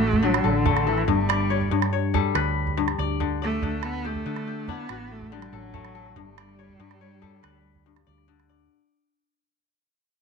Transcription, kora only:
0, 0, Header, 1, 2, 480
1, 0, Start_track
1, 0, Tempo, 423729
1, 1226, Time_signature, 12, 3, 24, 8
1, 11566, End_track
2, 0, Start_track
2, 0, Title_t, "Kora"
2, 0, Program_c, 0, 46
2, 0, Note_on_c, 0, 50, 82
2, 0, Note_on_c, 0, 62, 79
2, 0, Note_on_c, 0, 64, 67
2, 0, Note_on_c, 0, 66, 66
2, 0, Note_on_c, 0, 67, 64
2, 243, Note_off_c, 0, 50, 0
2, 257, Note_on_c, 0, 50, 73
2, 497, Note_on_c, 0, 69, 71
2, 743, Note_on_c, 0, 57, 80
2, 903, Note_off_c, 0, 67, 0
2, 977, Note_off_c, 0, 69, 0
2, 982, Note_on_c, 0, 69, 63
2, 1221, Note_on_c, 0, 43, 76
2, 1283, Note_off_c, 0, 50, 0
2, 1289, Note_off_c, 0, 66, 0
2, 1323, Note_off_c, 0, 64, 0
2, 1446, Note_off_c, 0, 62, 0
2, 1459, Note_on_c, 0, 74, 75
2, 1701, Note_on_c, 0, 73, 64
2, 1928, Note_off_c, 0, 43, 0
2, 1941, Note_on_c, 0, 43, 77
2, 2178, Note_off_c, 0, 73, 0
2, 2183, Note_on_c, 0, 73, 64
2, 2251, Note_off_c, 0, 74, 0
2, 2421, Note_off_c, 0, 69, 0
2, 2424, Note_on_c, 0, 55, 81
2, 2426, Note_on_c, 0, 69, 66
2, 2661, Note_on_c, 0, 71, 69
2, 3005, Note_off_c, 0, 57, 0
2, 3129, Note_off_c, 0, 43, 0
2, 3143, Note_on_c, 0, 43, 81
2, 3389, Note_on_c, 0, 74, 75
2, 3457, Note_off_c, 0, 73, 0
2, 3629, Note_on_c, 0, 50, 83
2, 3685, Note_off_c, 0, 55, 0
2, 3869, Note_off_c, 0, 74, 0
2, 3874, Note_on_c, 0, 74, 68
2, 3919, Note_off_c, 0, 69, 0
2, 4053, Note_off_c, 0, 71, 0
2, 4096, Note_off_c, 0, 50, 0
2, 4110, Note_on_c, 0, 50, 81
2, 4165, Note_off_c, 0, 43, 0
2, 4345, Note_on_c, 0, 69, 75
2, 4584, Note_on_c, 0, 67, 63
2, 4809, Note_off_c, 0, 50, 0
2, 4823, Note_on_c, 0, 50, 84
2, 5062, Note_off_c, 0, 67, 0
2, 5066, Note_on_c, 0, 67, 65
2, 5129, Note_off_c, 0, 74, 0
2, 5308, Note_on_c, 0, 62, 81
2, 5309, Note_on_c, 0, 64, 70
2, 5550, Note_on_c, 0, 66, 71
2, 5838, Note_off_c, 0, 69, 0
2, 6013, Note_off_c, 0, 50, 0
2, 6027, Note_on_c, 0, 50, 77
2, 6263, Note_on_c, 0, 69, 67
2, 6498, Note_on_c, 0, 57, 80
2, 6666, Note_off_c, 0, 67, 0
2, 6734, Note_off_c, 0, 69, 0
2, 6738, Note_on_c, 0, 69, 68
2, 6979, Note_on_c, 0, 43, 75
2, 7045, Note_off_c, 0, 50, 0
2, 7047, Note_off_c, 0, 66, 0
2, 7084, Note_off_c, 0, 64, 0
2, 7210, Note_off_c, 0, 62, 0
2, 7222, Note_on_c, 0, 74, 71
2, 7463, Note_on_c, 0, 73, 64
2, 7685, Note_off_c, 0, 43, 0
2, 7699, Note_on_c, 0, 43, 81
2, 7936, Note_off_c, 0, 73, 0
2, 7940, Note_on_c, 0, 73, 64
2, 8008, Note_off_c, 0, 74, 0
2, 8170, Note_off_c, 0, 69, 0
2, 8175, Note_on_c, 0, 69, 68
2, 8177, Note_on_c, 0, 55, 75
2, 8415, Note_on_c, 0, 71, 67
2, 8761, Note_off_c, 0, 57, 0
2, 8890, Note_off_c, 0, 43, 0
2, 8903, Note_on_c, 0, 43, 70
2, 9138, Note_on_c, 0, 74, 67
2, 9206, Note_off_c, 0, 73, 0
2, 9379, Note_on_c, 0, 50, 80
2, 9444, Note_off_c, 0, 55, 0
2, 9616, Note_off_c, 0, 74, 0
2, 9621, Note_on_c, 0, 74, 64
2, 9667, Note_off_c, 0, 69, 0
2, 9808, Note_off_c, 0, 71, 0
2, 9924, Note_off_c, 0, 43, 0
2, 9924, Note_off_c, 0, 50, 0
2, 10876, Note_off_c, 0, 74, 0
2, 11566, End_track
0, 0, End_of_file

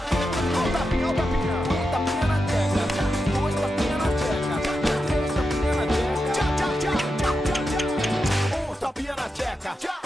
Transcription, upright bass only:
0, 0, Header, 1, 2, 480
1, 0, Start_track
1, 0, Tempo, 523104
1, 107, Time_signature, 4, 2, 24, 8
1, 8365, End_track
2, 0, Start_track
2, 0, Title_t, "Upright bass"
2, 0, Program_c, 0, 32
2, 111, Note_on_c, 0, 29, 71
2, 291, Note_off_c, 0, 29, 0
2, 346, Note_on_c, 0, 29, 71
2, 529, Note_off_c, 0, 29, 0
2, 583, Note_on_c, 0, 29, 77
2, 767, Note_off_c, 0, 29, 0
2, 831, Note_on_c, 0, 29, 76
2, 1012, Note_off_c, 0, 29, 0
2, 1078, Note_on_c, 0, 29, 79
2, 1257, Note_off_c, 0, 29, 0
2, 1322, Note_on_c, 0, 29, 79
2, 1500, Note_off_c, 0, 29, 0
2, 1562, Note_on_c, 0, 29, 80
2, 1923, Note_off_c, 0, 29, 0
2, 2035, Note_on_c, 0, 31, 78
2, 2216, Note_off_c, 0, 31, 0
2, 2291, Note_on_c, 0, 31, 74
2, 2467, Note_off_c, 0, 31, 0
2, 2521, Note_on_c, 0, 43, 75
2, 2701, Note_off_c, 0, 43, 0
2, 2756, Note_on_c, 0, 31, 68
2, 2938, Note_off_c, 0, 31, 0
2, 2996, Note_on_c, 0, 31, 79
2, 3361, Note_off_c, 0, 31, 0
2, 3476, Note_on_c, 0, 37, 78
2, 3659, Note_off_c, 0, 37, 0
2, 3714, Note_on_c, 0, 38, 79
2, 3898, Note_off_c, 0, 38, 0
2, 3964, Note_on_c, 0, 38, 84
2, 4145, Note_off_c, 0, 38, 0
2, 4190, Note_on_c, 0, 38, 72
2, 4376, Note_off_c, 0, 38, 0
2, 4434, Note_on_c, 0, 38, 80
2, 4619, Note_off_c, 0, 38, 0
2, 4680, Note_on_c, 0, 38, 72
2, 4863, Note_off_c, 0, 38, 0
2, 4918, Note_on_c, 0, 38, 84
2, 5101, Note_off_c, 0, 38, 0
2, 5156, Note_on_c, 0, 38, 74
2, 5340, Note_off_c, 0, 38, 0
2, 5395, Note_on_c, 0, 38, 77
2, 5761, Note_off_c, 0, 38, 0
2, 5882, Note_on_c, 0, 38, 83
2, 6063, Note_off_c, 0, 38, 0
2, 6121, Note_on_c, 0, 38, 75
2, 6302, Note_off_c, 0, 38, 0
2, 6357, Note_on_c, 0, 50, 79
2, 6539, Note_off_c, 0, 50, 0
2, 6602, Note_on_c, 0, 38, 73
2, 6782, Note_off_c, 0, 38, 0
2, 6834, Note_on_c, 0, 38, 82
2, 7197, Note_off_c, 0, 38, 0
2, 7316, Note_on_c, 0, 33, 73
2, 7496, Note_off_c, 0, 33, 0
2, 7560, Note_on_c, 0, 31, 84
2, 7778, Note_off_c, 0, 31, 0
2, 8365, End_track
0, 0, End_of_file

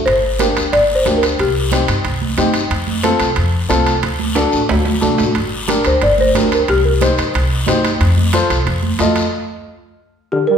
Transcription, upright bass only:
0, 0, Header, 1, 2, 480
1, 0, Start_track
1, 0, Key_signature, -2, "minor"
1, 0, Tempo, 330943
1, 91, Time_signature, 4, 2, 24, 8
1, 15338, End_track
2, 0, Start_track
2, 0, Title_t, "Upright bass"
2, 0, Program_c, 0, 32
2, 91, Note_on_c, 0, 31, 85
2, 667, Note_off_c, 0, 31, 0
2, 821, Note_on_c, 0, 38, 68
2, 1009, Note_off_c, 0, 38, 0
2, 1059, Note_on_c, 0, 31, 83
2, 1440, Note_off_c, 0, 31, 0
2, 1535, Note_on_c, 0, 38, 80
2, 1917, Note_off_c, 0, 38, 0
2, 2022, Note_on_c, 0, 36, 87
2, 2593, Note_off_c, 0, 36, 0
2, 2734, Note_on_c, 0, 43, 81
2, 2925, Note_off_c, 0, 43, 0
2, 2970, Note_on_c, 0, 36, 87
2, 3354, Note_off_c, 0, 36, 0
2, 3452, Note_on_c, 0, 43, 79
2, 3835, Note_off_c, 0, 43, 0
2, 3925, Note_on_c, 0, 41, 86
2, 4503, Note_off_c, 0, 41, 0
2, 4641, Note_on_c, 0, 36, 73
2, 4837, Note_off_c, 0, 36, 0
2, 4891, Note_on_c, 0, 41, 88
2, 5274, Note_off_c, 0, 41, 0
2, 5363, Note_on_c, 0, 36, 84
2, 5750, Note_off_c, 0, 36, 0
2, 5854, Note_on_c, 0, 38, 89
2, 6428, Note_off_c, 0, 38, 0
2, 6571, Note_on_c, 0, 33, 67
2, 6762, Note_off_c, 0, 33, 0
2, 6821, Note_on_c, 0, 38, 91
2, 7200, Note_off_c, 0, 38, 0
2, 7294, Note_on_c, 0, 48, 76
2, 7508, Note_off_c, 0, 48, 0
2, 7545, Note_on_c, 0, 45, 74
2, 7754, Note_off_c, 0, 45, 0
2, 7782, Note_on_c, 0, 31, 86
2, 8353, Note_off_c, 0, 31, 0
2, 8498, Note_on_c, 0, 38, 75
2, 8687, Note_off_c, 0, 38, 0
2, 8735, Note_on_c, 0, 31, 100
2, 9117, Note_off_c, 0, 31, 0
2, 9209, Note_on_c, 0, 38, 80
2, 9593, Note_off_c, 0, 38, 0
2, 9695, Note_on_c, 0, 36, 88
2, 10269, Note_off_c, 0, 36, 0
2, 10418, Note_on_c, 0, 43, 72
2, 10606, Note_off_c, 0, 43, 0
2, 10657, Note_on_c, 0, 36, 96
2, 11038, Note_off_c, 0, 36, 0
2, 11132, Note_on_c, 0, 43, 83
2, 11515, Note_off_c, 0, 43, 0
2, 11611, Note_on_c, 0, 41, 99
2, 12186, Note_off_c, 0, 41, 0
2, 12330, Note_on_c, 0, 36, 83
2, 12521, Note_off_c, 0, 36, 0
2, 12574, Note_on_c, 0, 41, 96
2, 12956, Note_off_c, 0, 41, 0
2, 13050, Note_on_c, 0, 41, 83
2, 13434, Note_off_c, 0, 41, 0
2, 15338, End_track
0, 0, End_of_file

